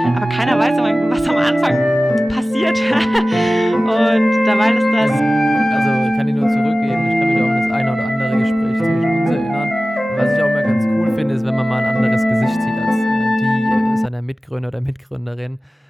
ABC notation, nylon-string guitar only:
X:1
M:4/4
L:1/8
Q:1/4=69
K:Am
V:1 name="Nylon-string guitar"
B,, [E,D]2 [E,D] C, [A,C]2 [A,C] | F, [A,C]2 [A,C] D, [A,C]2 [A,C] | E, [A,C]2 [A,C] E, [^G,B,]2 [G,B,] | A,, [A,C]2 [A,C] E,, [A,C]2 [A,C] |]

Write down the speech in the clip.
Aber keiner weiß immer, was am Anfang passiert. und dabei ist das. Also kann ich nur zurückgeben. Ich kann mich auch an das eine oder andere Gespräch zwischen uns erinnern. Und was ich auch immer ganz cool finde, ist, wenn man mal ein anderes Gesicht sieht als äh, die äh, seiner Mitgründer oder Mitgründerin.